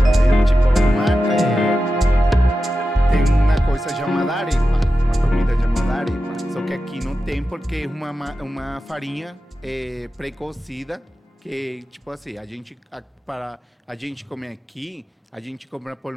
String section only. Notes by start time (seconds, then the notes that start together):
Already playing: F3 A#3 C4 F4
0.83 G#4
3.57 D#3
4.07 A#3
5.83 F#3
8.57 F3
9.33 C4
10.84 G#4